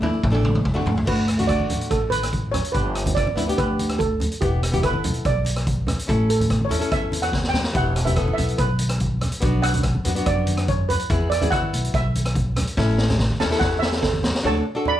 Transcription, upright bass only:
0.24 A1
0.66 E2
0.86 D2
1.08 D2
1.70 A1
1.91 A1
2.75 G1
3.38 D2
3.58 D2
4.42 E1
5.05 B1
5.25 B1
6.09 A1
6.71 E2
6.92 E2
7.75 E1
8.38 B1
8.59 B1
9.43 B1
10.06 F#2
10.27 F#2
11.10 E2
11.73 B1
11.94 B1
12.78 A1
13.40 E2
13.61 E2
14.44 D2

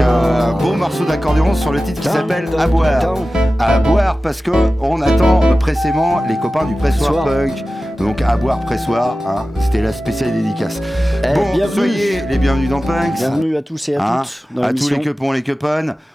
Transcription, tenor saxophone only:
0.08 F4
0.24 E4
0.40 D4
0.60 C4
0.92 G4
1.09 E4
1.29 F4
2.84 C4
3.00 A#3
3.16 B3
3.35 E4
3.68 E4
3.85 E4
4.53 E4
5.06 E4
5.23 E4
5.41 E4

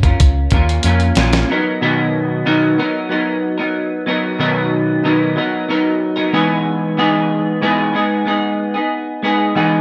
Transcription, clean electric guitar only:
0.04 C#4 F4 A#4
0.52 A#3 C#4 F4 A#4
0.84 A#3 C#4 F4 A#4
1.17 A#3 C#4 F4 A#4
1.50 F#3 B3 D#4 A#4
1.81 B2 D#3 F#3 B3 D#4 A#4
2.45 B2 D#3 F#3 B3 D#4 A#4
2.77 F#3 B3 D#4 A#4
3.09 F#3 B3 D#4 A#4
3.58 F#3 B3 D#4 A#4
4.06 F#3 B3 D#4 A#4
4.39 B2 D#3 F#3 B3 D#4 A#4
5.03 B2 D#3 F#3 B3 D#4 A#4
5.36 F#3 B3 D#4 A#4
5.68 F#3 B3 D#4 A#4
6.16 F#3 B3 D#4 A#4
6.33 E3 G#3 B3 D#4 G#4
6.97 E3 G#3 B3 D#4 G#4
7.62 E3 G#3 B3 D#4 G#4
7.94 G#3 B3 D#4 G#4
8.26 G#3 B3 D#4 G#4
8.74 B3 D#4 G#4
9.23 G#3 B3 D#4 G#4
9.55 E3 G#3 B3 D#4 G#4

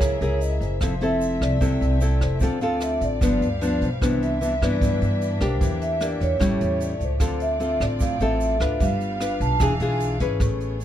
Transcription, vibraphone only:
Already playing: C#5
0.42 D#5
0.63 C5
1.03 E5
1.42 D5
2.23 C5
2.62 F5
2.83 E5
3.04 D5
3.65 D5
3.84 C5
4.23 E5
4.64 D5
5.44 C5
5.83 E5
6.02 D5
6.22 C#5
6.83 D5
7.04 C5
7.42 E5
7.82 D5
8.02 F5
8.22 E5
8.81 F5
9.42 A5
9.61 G#5

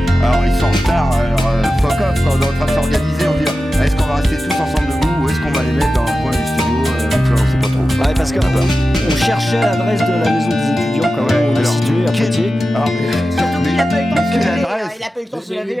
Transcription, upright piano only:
0.33 F5
0.84 A5
1.63 G5
1.90 F5
2.68 D5
2.94 D#5
3.21 D5
4.50 G5
5.02 A#5
5.81 A5
6.07 G5
6.60 A#5
7.12 D#5
9.22 G5
9.62 F5
10.00 F5
10.26 G5
11.04 F5
11.30 D5
13.38 G5
13.79 F5
14.16 F5

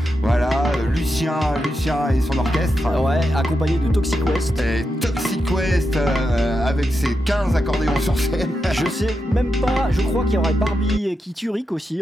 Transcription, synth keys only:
Already playing: A#3 D4 D#4 G4
0.25 A#3 D4
0.30 D#4 G4
0.93 A#3 D4
0.98 D#4 G4
2.06 A#3 D4
2.11 D#4 G4
2.76 A#3 D4 D#4 G4
3.86 A#3 D4
3.91 D#4 G4
4.54 A#3 D4
4.59 D#4 G4
5.14 A#3 D4 D#4 G4
5.24 A#3 D4 D#4 G4
5.67 A#3 C4
5.72 D#4 G4
6.36 A#3 C4 D#4 G4
7.47 A#3 C4
7.52 D#4 G4
8.14 A#3 C4
8.20 D#4 G4
9.27 A#3 C4
9.33 D#4 G4
9.97 A#3 C4 D#4
10.02 G4

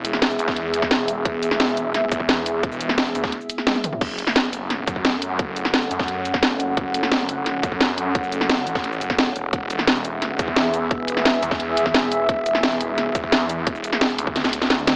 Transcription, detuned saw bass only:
Already playing: E1
0.22 E1
0.39 E2
0.91 E1
1.25 E1
1.60 E1
2.12 E2
2.63 E1
2.98 E1
3.15 D2
4.01 F#1
4.36 F#1
4.87 F#2
5.39 F#1
5.74 F#1
5.91 F#2
6.43 F#1
6.77 F#1
7.12 F#1
7.63 F#2
8.15 F#1
8.49 F#1
8.67 A1
9.01 F#1
9.36 E1
9.53 E1
9.87 E1
10.39 E2
10.91 E1
11.25 E1
11.43 E2
11.94 E1
12.29 E1
12.63 E1
13.15 E2
13.67 E1
14.01 E1
14.18 D2

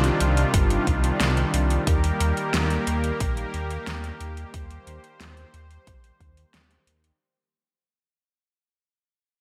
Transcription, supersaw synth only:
Already playing: C3 D#3 G3 D4 F4
1.87 A#3 G4 A#4
4.54 C5

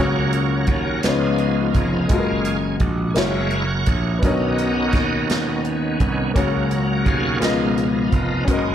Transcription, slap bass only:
Already playing: C#2
0.68 D#2
1.04 C#2
1.75 F1
2.10 F#1
2.80 A#1
3.16 F#1
3.88 A#1
4.23 B1
4.94 D#2
6.00 C2
6.36 C#2
7.06 D#2
7.42 C#2
8.13 F1
8.48 F#1

